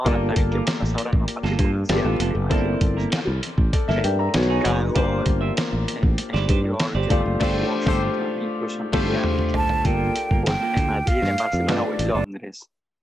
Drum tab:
CC |----------------|----------------|----------------|x---------x-----|
HH |x-x-x-x-x-x-x-x-|x-x-x-x-x-x-x-x-|x-x-x-x-x-x-x-x-|----------------|
SD |----o----o--o---|----o----o--o---|----o----o--o---|o--o------o-----|
T2 |----------------|----------------|----------------|------------oo--|
FT |----------------|----------------|----------------|--------------oo|
BD |o-o----o--o-----|o-o----oo-------|o-o----o--o---o-|o--o------o-----|

CC |----------------|
HH |x-x-x-x-x-x-x-x-|
SD |----o----o--o---|
T2 |----------------|
FT |----------------|
BD |o--o--o-o-------|